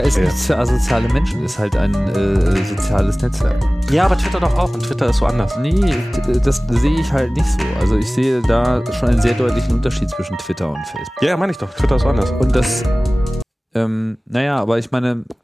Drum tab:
HH |x-----------x-----------x-----------x-----------x-----------x-----------x-----------o-----------|x-----------x-----------x-----------x--x--x--x--x-----------x-----x-----x-----------x-----------|x-----------x-----------x-----------o-----------x-----------x--x--x--x--x---x---x---x-----------|x-----------x-----------x-----------x--x--x--x--x-----------x-----x-----x-----------x-----------|
CP |------------------------------------------------x-----------------------------------------------|------------------------------------------------x-----------------------------------------------|------------------------------------------------x-----------------------------------------------|------------------------------------------------x-----------------------------------------------|
SD |------r-----------------------------------------------------------------------------------------|------------------------------------------------------------------------------------------------|------r-----------------------------------------------------------------------------------------|------------------------------------------------------------------------------------------------|
BD |o-----------------------------------o-----------------------o-----------------------------------|o-----------------------------------o-----------------------------------o-----------------------|o-----------o-----------------------o-----------------------o-----------------------------------|o-----------------------------------o-----------------------------------o-----------------------|

HH |x-----------x-----------x-----------x-----------x-----------x-----------x-----------o-----------|x-----------x-----------x-----------x--x--x--x--x-----------x-----x-----x-----------x-----------|------------------------------------------------------------------------------------------------|x-----------------------x-----------x---x---x---x-----------x-----------x-----------x---x-------|
CP |------------------------------------------------x-----------------------------------------------|------------------------------------------------x-----------------------------------------------|------------------------------------------------------------------------------------------------|------------------------------------------------x-----------------------------------------------|
SD |------r-----------------------------------------------------------------------------------------|------------------------------------------------------------------------------------------------|------------------------------------------------------------------------------------------------|------------------------------------------------------------------------------------------------|
BD |o-----------------------------------o-----------------------o-----------------------------------|o-----------------------------------o-----------------------------------o-----------------------|------------------------------------------------------------------------------------------------|o-----------o-----------------------o-----------------------o-----------o-----------------------|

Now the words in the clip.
Ja, ist nichts für asoziale Menschen, ist halt ein äh, soziales Netzwerk. Ja, aber Twitter doch auch und Twitter ist so anders. Nee, äh, das sehe ich halt nicht so. Also ich sehe da schon einen sehr deutlichen Unterschied zwischen Twitter und Facebook. Ja, meine ich doch. Twitter ist so anders. Und das, ähm, naja, aber ich meine,